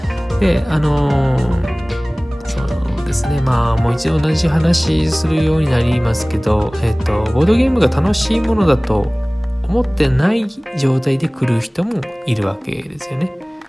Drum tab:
HH |xxxxxxxxxxxxxxxx|xxxxxxxxxxxxxxxx|xxxxxxxxxxxxxxxx|xxxxxxxxxxxxxxxx|
T2 |-o--o--o--o--o--|o--o--o--o--o--o|--o--o--o--o--o-|-o--o--o--o--o--|
BD |o---o---o---o---|o---o---o---o---|o---o---o---o---|o---o---o---o---|

HH |----------------|----------------|
T2 |----------------|----------------|
BD |o---------------|----------------|